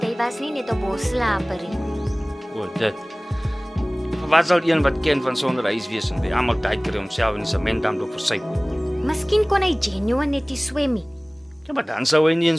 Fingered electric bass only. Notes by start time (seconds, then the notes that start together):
1.03 C#2
1.73 C#2
3.76 B1
4.80 C#2
6.18 C#2
6.49 B1
7.53 C#2
8.55 C#2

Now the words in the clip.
hy was nie net 'n bosslaperie. O, dit. Wat sal een wat ken van sonder huis wees en by almal tyd kry homself in die sementdam te versuip? Miskien kon hy genuine net nie swem nie. Ja, maar dan sou hy nie in